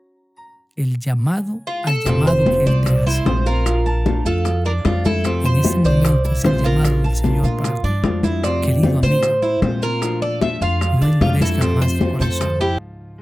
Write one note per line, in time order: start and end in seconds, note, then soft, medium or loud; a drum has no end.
1.67 1.87 F4 medium
1.87 2.27 A4 medium
2.06 2.62 F1 medium
2.06 2.44 C3 medium
2.06 2.46 A3 medium
2.06 2.26 C4 medium
2.06 2.46 C4 medium
2.06 2.46 F4 medium
2.06 high bongo medium
2.06 high conga soft
2.06 maracas medium
2.26 2.64 C5 medium
2.26 high bongo soft
2.26 high conga soft
2.26 maracas soft
2.46 2.65 C3 medium
2.46 2.65 E3 medium
2.46 2.66 A3 medium
2.46 2.66 C4 medium
2.46 2.64 F4 medium
2.46 high bongo medium
2.46 high conga medium
2.46 maracas soft
2.66 3.22 C2 medium
2.66 2.85 A3 soft
2.66 2.85 C4 soft
2.66 2.85 F4 soft
2.66 3.05 C5 medium
2.66 3.06 D5 loud
2.66 high bongo soft
2.66 high conga soft
2.66 maracas medium
2.86 muted nylon-string guitar stroke medium
2.86 high bongo medium
2.86 high conga soft
2.86 maracas medium
3.06 3.26 E4 medium
3.06 3.46 C5 medium
3.06 high bongo soft
3.06 high conga soft
3.06 maracas soft
3.25 4.19 A#1 medium
3.25 3.45 C3 medium
3.25 3.45 E3 medium
3.25 3.45 A3 medium
3.25 3.45 C4 medium
3.25 3.44 F4 medium
3.25 3.46 C5 medium
3.25 high bongo medium
3.25 low bongo medium
3.25 high conga medium
3.25 maracas soft
3.45 3.66 A3 soft
3.45 3.65 C4 soft
3.45 3.65 F4 soft
3.45 3.85 F4 medium
3.45 4.26 A#4 medium
3.45 high conga soft
3.45 maracas medium
3.66 4.04 F3 medium
3.66 4.05 D4 medium
3.66 4.06 F4 medium
3.66 high bongo medium
3.66 high conga soft
3.66 maracas medium
3.86 4.24 A5 medium
3.86 high conga soft
3.86 maracas soft
4.05 4.24 F3 medium
4.05 4.25 A3 medium
4.05 4.25 D4 medium
4.05 4.24 F4 medium
4.05 high bongo medium
4.05 high conga medium
4.05 maracas soft
4.25 4.81 F2 medium
4.25 4.44 A3 soft
4.25 4.45 D4 soft
4.25 4.44 F4 soft
4.25 4.64 F4 medium
4.25 4.65 A4 medium
4.25 high bongo soft
4.25 high conga soft
4.25 maracas medium
4.45 muted nylon-string guitar stroke medium
4.45 high bongo medium
4.45 high conga soft
4.45 maracas medium
4.65 5.04 D4 medium
4.65 4.71 A#4 medium
4.65 high bongo soft
4.65 high conga soft
4.65 maracas soft
4.85 5.78 F2 medium
4.85 5.04 F3 medium
4.85 5.04 A3 medium
4.85 5.05 D4 medium
4.85 5.06 F4 medium
4.85 5.04 F4 medium
4.85 high bongo medium
4.85 low bongo medium
4.85 high conga medium
4.85 maracas soft
5.05 5.24 A3 soft
5.05 5.25 D4 soft
5.05 5.25 E4 medium
5.05 5.24 F4 soft
5.05 5.45 A4 medium
5.05 high bongo soft
5.05 high conga medium
5.05 maracas medium
5.24 5.63 C3 medium
5.24 5.64 A3 medium
5.24 5.44 C4 medium
5.24 5.64 C4 medium
5.24 5.65 F4 medium
5.24 high bongo medium
5.24 high conga soft
5.24 maracas medium
5.44 5.85 C5 medium
5.44 high bongo soft
5.44 high conga soft
5.44 maracas soft
5.64 5.83 C3 medium
5.64 5.84 E3 medium
5.64 5.84 A3 medium
5.64 5.84 C4 medium
5.64 5.83 F4 medium
5.64 high bongo medium
5.64 high conga medium
5.64 maracas soft
5.84 6.40 C2 medium
5.84 6.03 A3 soft
5.84 6.04 C4 soft
5.84 6.04 F4 soft
5.84 6.23 C5 medium
5.84 6.41 D5 medium
5.84 high bongo soft
5.84 high conga soft
5.84 maracas medium
6.04 muted nylon-string guitar stroke medium
6.04 high bongo medium
6.04 high conga soft
6.04 maracas medium
6.25 6.44 E4 medium
6.25 high bongo soft
6.25 high conga soft
6.25 maracas soft
6.44 7.37 A#1 medium
6.44 6.63 C3 medium
6.44 6.63 E3 medium
6.44 6.64 A3 medium
6.44 6.63 C4 medium
6.44 6.62 F4 medium
6.44 6.64 C5 medium
6.44 6.65 C5 medium
6.44 high bongo medium
6.44 low bongo medium
6.44 high conga medium
6.44 maracas soft
6.63 6.84 A3 soft
6.63 6.83 C4 soft
6.63 6.83 F4 soft
6.63 7.03 F4 medium
6.63 7.80 A#4 medium
6.63 high conga soft
6.63 maracas medium
6.83 7.22 F3 medium
6.83 7.23 D4 medium
6.83 7.24 F4 medium
6.83 high bongo medium
6.83 high conga soft
6.83 maracas medium
7.04 7.43 A5 medium
7.04 high conga soft
7.04 maracas soft
7.23 7.43 F3 medium
7.23 7.43 A3 medium
7.23 7.43 D4 medium
7.23 7.42 F4 medium
7.23 high bongo medium
7.23 high conga medium
7.23 maracas soft
7.43 7.80 A#2 medium
7.43 7.63 A3 soft
7.43 7.63 D4 soft
7.43 7.63 F4 soft
7.43 7.82 F4 medium
7.43 high bongo soft
7.43 high conga soft
7.43 maracas medium
7.64 muted nylon-string guitar stroke medium
7.64 high bongo medium
7.64 high conga soft
7.64 maracas medium
7.83 8.02 G2 medium
7.83 8.22 D4 medium
7.83 high bongo soft
7.83 high conga soft
7.83 maracas soft
8.03 8.97 F2 medium
8.03 8.22 F3 medium
8.03 8.23 A3 medium
8.03 8.23 D4 medium
8.03 8.22 F4 medium
8.03 high bongo medium
8.03 low bongo medium
8.03 high conga medium
8.03 maracas soft
8.23 8.43 A3 soft
8.23 8.43 D4 soft
8.23 8.43 E4 medium
8.23 8.42 F4 soft
8.23 high bongo soft
8.23 high conga medium
8.23 maracas medium
8.43 8.82 C3 medium
8.43 8.83 A3 medium
8.43 8.63 C4 medium
8.43 8.83 C4 medium
8.43 8.83 F4 medium
8.43 9.03 D5 medium
8.43 high bongo medium
8.43 high conga soft
8.43 maracas medium
8.63 high bongo soft
8.63 high conga soft
8.63 maracas soft
8.83 9.02 C3 medium
8.83 9.02 E3 medium
8.83 9.03 A3 medium
8.83 9.03 C4 medium
8.83 9.01 F4 medium
8.83 high bongo medium
8.83 high conga medium
8.83 maracas soft
9.02 9.58 A2 medium
9.02 9.22 A3 soft
9.02 9.22 C4 soft
9.02 9.22 F4 soft
9.02 9.59 C5 medium
9.02 9.42 C5 medium
9.02 high bongo soft
9.02 high conga soft
9.02 maracas medium
9.23 muted nylon-string guitar stroke medium
9.23 high bongo medium
9.23 high conga soft
9.23 maracas medium
9.42 9.62 E4 medium
9.42 high bongo soft
9.42 high conga soft
9.42 maracas soft
9.62 10.55 A#2 medium
9.62 9.81 C3 medium
9.62 9.82 E3 medium
9.62 9.82 A3 medium
9.62 9.82 C4 medium
9.62 9.81 F4 medium
9.62 9.82 C5 medium
9.62 high bongo medium
9.62 low bongo medium
9.62 high conga medium
9.62 maracas soft
9.82 10.01 A3 soft
9.82 10.02 C4 soft
9.82 10.01 F4 medium
9.82 10.21 F4 medium
9.82 10.22 A#4 medium
9.82 high conga soft
9.82 maracas medium
10.02 10.40 F3 medium
10.02 10.41 A3 medium
10.02 10.42 D4 medium
10.02 10.42 F4 medium
10.02 high bongo medium
10.02 high conga soft
10.02 maracas medium
10.22 10.61 A4 medium
10.22 10.42 D5 medium
10.22 high conga soft
10.22 maracas soft
10.41 10.61 F3 medium
10.41 10.61 A3 medium
10.41 10.61 D4 medium
10.41 10.60 F4 medium
10.41 10.62 E5 medium
10.41 high bongo medium
10.41 high conga medium
10.41 maracas soft
10.61 10.98 F2 medium
10.61 10.81 A3 soft
10.61 10.81 D4 soft
10.61 10.81 F4 soft
10.61 11.00 F4 medium
10.61 11.23 F5 loud
10.61 high bongo soft
10.61 high conga soft
10.61 maracas medium
10.81 muted nylon-string guitar stroke medium
10.81 high bongo medium
10.81 high conga soft
10.81 maracas medium
11.01 11.20 E2 medium
11.01 11.40 D4 medium
11.01 high bongo soft
11.01 high conga soft
11.01 maracas soft
11.21 12.14 F2 medium
11.21 11.40 F3 medium
11.21 11.41 A3 medium
11.21 11.41 D4 medium
11.21 11.42 F4 medium
11.21 11.40 F4 medium
11.21 high bongo medium
11.21 low bongo medium
11.21 high conga medium
11.21 maracas soft
11.41 11.60 A3 soft
11.41 11.61 D4 soft
11.41 11.61 E4 medium
11.41 11.60 F4 soft
11.41 11.78 A4 medium
11.41 high bongo soft
11.41 high conga medium
11.41 maracas medium
11.60 11.99 C3 medium
11.60 12.00 A3 medium
11.60 11.81 C4 medium
11.60 12.00 C4 medium
11.60 12.01 F4 medium
11.60 high bongo medium
11.60 high conga soft
11.60 maracas loud
11.81 12.22 C5 medium
11.81 high bongo soft
11.81 high conga soft
11.81 maracas soft
12.00 12.20 C3 medium
12.00 12.20 E3 medium
12.00 12.20 A3 medium
12.00 12.20 C4 medium
12.00 12.19 F4 medium
12.00 high bongo medium
12.00 high conga medium
12.00 maracas soft
12.20 12.76 F2 medium
12.20 12.39 A3 soft
12.20 12.39 C4 soft
12.20 12.39 F4 soft
12.20 12.60 A4 loud
12.20 12.59 C5 medium
12.20 high bongo soft
12.20 high conga soft
12.20 maracas medium
12.40 muted nylon-string guitar stroke medium
12.40 high bongo medium
12.40 high conga soft
12.40 maracas medium
12.60 12.79 E4 medium
12.60 12.79 G4 medium
12.60 high bongo soft
12.60 high conga soft
12.60 maracas soft